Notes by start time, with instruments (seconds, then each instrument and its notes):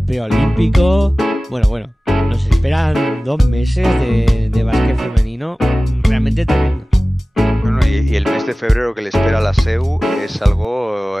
0.13 closed hi-hat
0.30 fingered electric bass A1, clean electric guitar A3 C#4 E4 A4, grand piano A3 C#4 E4 G#4, closed hi-hat
0.56 fingered electric bass A1, clean electric guitar A3
0.74 fingered electric bass C#2, clean electric guitar C#4, kick, cross-stick, closed hi-hat
1.00 grand piano E4 G#4, closed hi-hat
1.18 grand piano A3 C#4 E4 G#4, clean electric guitar A3 C#4 E4 A4, closed hi-hat
1.44 closed hi-hat
1.63 kick, closed hi-hat
2.07 fingered electric bass F#1, clean electric guitar F#3 A3 C#4 E4 A4, grand piano A3 C#4 E4 G#4, closed hi-hat
2.34 closed hi-hat
2.51 fingered electric bass E1, clean electric guitar E3, kick, cross-stick, closed hi-hat
2.77 closed hi-hat
2.95 grand piano A3 C#4 E4 G#4, clean electric guitar A3 C#4 E4 A4, closed hi-hat
3.39 fingered electric bass B1, clean electric guitar B3, kick, closed hi-hat
3.66 closed hi-hat
3.84 clean electric guitar F#3 B3 D#4 A4, grand piano A3 C#4 D#4 F#4, closed hi-hat
4.09 fingered electric bass A1, clean electric guitar A3
4.27 fingered electric bass G#1, clean electric guitar G#3, kick, cross-stick, closed hi-hat
4.53 fingered electric bass A1, clean electric guitar A3, grand piano D#4 F#4, closed hi-hat
4.72 fingered electric bass B1, clean electric guitar F#3 B3 D#4 A4, grand piano A3 C#4 D#4 F#4, closed hi-hat
4.98 clean electric guitar F#3 B3 D#4 A4, closed hi-hat
5.17 kick, closed hi-hat
5.60 fingered electric bass B1, clean electric guitar F#3 B3 D#4 A4, grand piano A3 C#4 D#4 F#4, closed hi-hat
5.86 closed hi-hat
6.04 fingered electric bass A1, clean electric guitar A3, kick, cross-stick, closed hi-hat
6.31 closed hi-hat
6.48 fingered electric bass C#2, clean electric guitar F#3 B3 C#4 D#4 A4, grand piano A3 C#4 D#4 F#4, closed hi-hat
6.93 fingered electric bass F#1, clean electric guitar F#3, kick, closed hi-hat
7.19 closed hi-hat
7.36 fingered electric bass A1, clean electric guitar F#3 A3 C#4 E4 A4, grand piano A3 C#4 E4 G#4, closed hi-hat
7.62 fingered electric bass A1, clean electric guitar A3
7.80 fingered electric bass C#2, clean electric guitar C#4, kick, cross-stick, closed hi-hat
8.07 grand piano E4 G#4, closed hi-hat
8.25 clean electric guitar F#3 C#4 E4 A4, grand piano A3 C#4 E4 G#4, closed hi-hat
8.51 closed hi-hat
8.70 kick, closed hi-hat
9.13 fingered electric bass F#1, clean electric guitar F#3 C#4 E4 A4, grand piano A3 C#4 E4 G#4, closed hi-hat
9.40 closed hi-hat
9.58 fingered electric bass E1, clean electric guitar E3, kick, cross-stick, closed hi-hat
9.84 closed hi-hat
10.01 clean electric guitar F#3 C#4 E4 A4, grand piano A3 C#4 E4 G#4, open hi-hat
10.46 fingered electric bass E1, clean electric guitar E3, kick, closed hi-hat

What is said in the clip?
preolímpico. Bueno, bueno, nos esperan dos meses de, de básquet femenino realmente tremendos. No, no, y, el mes de febrero que le espera a la SEU es algo